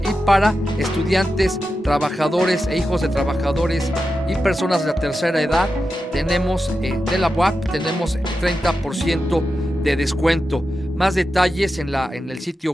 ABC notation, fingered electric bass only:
X:1
M:4/4
L:1/16
Q:"Swing 16ths" 1/4=77
K:C#m
V:1 name="Fingered electric bass" clef=bass
F,,,6- F,,, z6 z B,,,2 | C,,6- C,, z4 z G,,,2 z E,,, | F,,,6- F,,, z2 B,,, A,,, G,,, F,,, z C,,2- | C,,16 |]